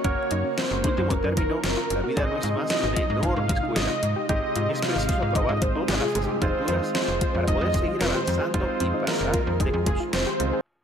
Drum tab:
HH |xxxxxxxx|xxxxxxxx|xxxxxxxx|xxxxxxxx|
SD |--o---o-|--o---o-|--o---o-|--o---o-|
BD |o--ooo--|o--ooo--|o--ooo--|o--ooo--|

HH |xxxxxxxx|
SD |--o---o-|
BD |o--ooo--|